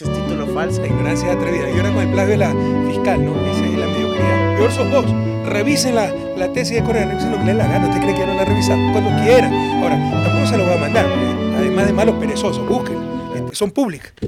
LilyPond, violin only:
\new Staff \with { instrumentName = "Violin" } { \time 4/4 \key g \lydian \tempo 4 = 142 d''4 cis''4 b'2 | d''8 cis''8 b'2. | d''4 d''4 cis''8 b'8 e''4 | cis''2.~ cis''8 r8 |
fis''2 g''4 a''8 a''8~ | a''4 g''8 fis''8 g''8 a''8 g''4 | \key e \mixolydian e''4 e''4 d''4 d''4 | b'4 b'2~ b'8 r8 | }